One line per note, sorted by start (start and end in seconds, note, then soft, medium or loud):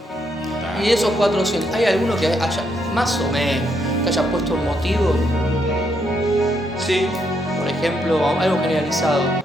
0.07 1.63 D#2 soft
0.07 1.64 D#3 soft
0.07 0.25 F#3 soft
0.07 2.37 F#3 soft
0.07 4.52 A#3 soft
0.07 0.87 D#4 medium
0.07 0.26 D#5 soft
0.07 1.62 F#5 soft
0.07 0.87 F#5 soft
0.07 0.25 F#5 soft
0.07 0.87 A#5 soft
0.07 0.19 A#5 soft
0.50 0.66 F#3 soft
0.50 0.67 D#5 soft
0.50 0.69 F#5 soft
0.50 0.60 A#5 soft
0.90 1.07 F#3 soft
0.90 1.67 G#4 medium
0.90 2.39 D#5 soft
0.90 1.08 D#5 soft
0.90 1.09 F#5 soft
0.90 1.29 G#5 soft
0.90 1.00 A#5 soft
1.29 1.45 F#3 soft
1.29 1.46 D#5 soft
1.29 1.66 F#5 soft
1.29 1.48 F#5 soft
1.29 1.40 A#5 soft
1.66 2.40 F#1 soft
1.66 2.41 F#2 soft
1.66 1.82 F#3 soft
1.66 2.40 F#4 soft
1.66 1.84 D#5 soft
1.66 1.83 F#5 soft
1.66 2.03 F#5 soft
1.66 3.12 A#5 soft
1.66 1.76 A#5 soft
2.03 2.19 F#3 soft
2.03 2.20 D#5 soft
2.03 2.19 F#5 soft
2.03 3.80 A#5 soft
2.03 2.14 A#5 soft
2.39 4.55 F1 soft
2.39 4.56 F2 soft
2.39 2.56 F3 soft
2.39 4.51 G#3 soft
2.39 3.10 F4 medium
2.39 2.75 D5 soft
2.39 2.55 F5 soft
2.39 2.57 G#5 soft
2.39 2.49 A#5 soft
2.75 2.92 F3 soft
2.75 3.11 D5 soft
2.75 2.91 F5 soft
2.75 2.93 G#5 soft
2.75 2.84 A#5 soft
3.10 3.26 F3 soft
3.10 4.55 D4 medium
3.10 3.28 F5 soft
3.10 3.47 F5 soft
3.10 3.84 G#5 soft
3.10 3.29 G#5 soft
3.10 3.20 A#5 soft
3.47 3.64 F3 soft
3.47 3.63 F5 soft
3.47 3.84 F5 soft
3.47 3.63 G#5 soft
3.47 3.57 A#5 soft
3.82 4.01 F3 soft
3.82 3.98 F5 soft
3.82 4.55 F5 soft
3.82 3.99 G#5 soft
3.82 4.20 G#5 soft
3.82 3.93 A#5 soft
4.17 4.36 F3 soft
4.17 4.33 F5 soft
4.17 4.55 F5 soft
4.17 4.36 G#5 soft
4.17 4.28 A#5 soft
4.54 6.04 D#2 medium
4.54 6.04 D#2 soft
4.54 4.71 F#3 soft
4.54 8.74 F#3 soft
4.54 8.74 A#3 soft
4.54 5.33 D#4 medium
4.54 4.70 D#5 soft
4.54 4.71 F#5 soft
4.54 4.92 F#5 soft
4.54 4.63 A#5 soft
4.54 6.04 A#5 soft
4.93 5.09 F#3 soft
4.93 5.09 D#5 soft
4.93 6.02 F#5 soft
4.93 5.09 F#5 soft
4.93 5.02 A#5 soft
5.32 5.49 F#3 soft
5.32 6.04 A#4 medium
5.32 5.48 D#5 soft
5.32 5.69 D#5 soft
5.32 5.49 F#5 soft
5.32 5.41 A#5 soft
5.68 5.85 F#3 soft
5.68 5.84 D#5 soft
5.68 6.04 F5 soft
5.68 5.86 F#5 soft
5.68 5.77 A#5 soft
6.04 6.73 F1 soft
6.04 6.73 F2 soft
6.04 6.20 F#3 soft
6.04 6.73 G#4 medium
6.04 6.21 D#5 soft
6.04 6.75 F5 soft
6.04 6.40 F#5 soft
6.04 6.21 F#5 soft
6.04 8.14 G#5 medium
6.04 6.14 A#5 soft
6.38 6.56 F#3 soft
6.38 6.54 D#5 soft
6.38 6.56 F#5 soft
6.38 6.75 G#5 soft
6.38 6.49 A#5 soft
6.72 8.86 F#1 medium
6.72 8.86 F#2 soft
6.72 6.91 F#3 soft
6.72 7.46 F#4 medium
6.72 6.88 D#5 soft
6.72 7.10 D#5 soft
6.72 6.92 F#5 soft
6.72 7.46 A#5 soft
6.72 6.84 A#5 soft
7.10 7.28 F#3 soft
7.10 7.26 D#5 soft
7.10 7.47 D#5 medium
7.10 7.29 F#5 soft
7.10 7.19 A#5 soft
7.46 7.65 F#3 soft
7.46 8.89 D#4 medium
7.46 7.62 D#5 soft
7.46 8.19 F#5 medium
7.46 7.65 F#5 soft
7.46 7.83 A#5 soft
7.46 7.56 A#5 soft
7.82 8.00 F#3 soft
7.82 7.98 D#5 soft
7.82 7.99 F#5 soft
7.82 8.90 G#5 medium
7.82 7.92 A#5 medium
8.16 8.35 F#3 medium
8.16 8.32 D#5 soft
8.16 8.35 F#5 soft
8.16 8.90 F#5 medium
8.16 8.27 A#5 soft
8.20 8.89 F#5 medium
8.52 8.70 F#3 soft
8.52 8.68 D#5 medium
8.52 8.71 F#5 soft
8.52 8.62 A#5 soft
8.88 9.41 F#1 medium
8.88 9.41 F#2 medium
8.88 9.15 E3 medium
8.88 9.05 F#3 medium
8.88 9.15 A#3 medium
8.88 9.41 F#4 medium
8.88 9.41 D#5 medium
8.88 9.04 E5 medium
8.88 9.06 F#5 soft
8.88 9.41 F#5 medium
8.88 8.98 A#5 medium
8.88 9.41 A#5 medium
9.23 9.40 F#3 soft
9.23 9.39 E5 medium
9.23 9.41 F#5 soft
9.23 9.34 A#5 soft